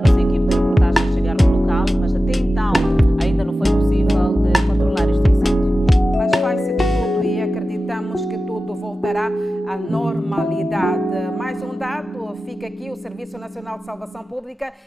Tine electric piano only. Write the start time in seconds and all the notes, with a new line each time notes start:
0.04 F#3 B3 C#4 E4
0.08 G#4
0.48 F#3 B3 C#4 E4
0.53 G#4
1.38 F#3 B3 C#4 E4
1.42 F#4
2.72 E3 A#3 C#4 D#4
2.77 F#4
2.84 G4
3.62 F#3 G#3 C#4 D#4
3.67 G#4
4.06 F#3 G#3 C#4 D#4
4.11 F#4
4.80 G#4 C#5
4.98 D#4 G#4
5.25 C#4 F#4
5.41 F#3 B3 C#4 E4
5.45 G#4
7.17 F#3 B3
7.22 C#4 E4
7.27 G#4
9.88 D#3 E3 A#3 C#4
9.93 G4
10.76 F#3 G#3
10.80 C#4 D#4
10.85 G#4